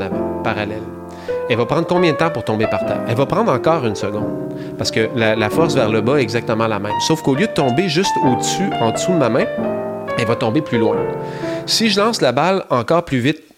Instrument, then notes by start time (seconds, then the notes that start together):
upright piano
Already playing: G3 A#3 E4 G4
0.11 F2 F3 A3 E4
1.28 B4
1.51 C5
1.96 C#5
2.19 D5
2.63 E5
2.80 A2 G3 C4
2.85 D#4 D#5
3.50 F4
3.66 G4
3.84 A4
4.01 C5
4.15 D2 C3 F#3
4.20 D#4
4.85 D5
5.02 C5
5.19 A4
5.36 F#4
5.51 G2 D3 A#3
5.56 F4
6.90 A#5
7.36 D5
7.60 F5
8.04 A5
8.22 E2 D3 A#3 G4
8.26 G5
8.72 F5
8.95 E5
9.40 D5
9.57 A2 F3 A3 C#4 G4
9.64 D#5
10.08 C#5
10.29 C5
10.73 A#4
10.92 D2 C3 F3 D4 G#4
10.97 A4
11.42 E4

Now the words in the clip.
avant, parallèle. Elle va prendre combien de temps pour tomber par terre? Elle va prendre encore une seconde parce que la, force vers le bas est exactement la même. Sauf qu'au lieu de tomber juste au-dessus, en dessous de ma main, elle va tomber plus loin. Si je lance la balle encore plus vite,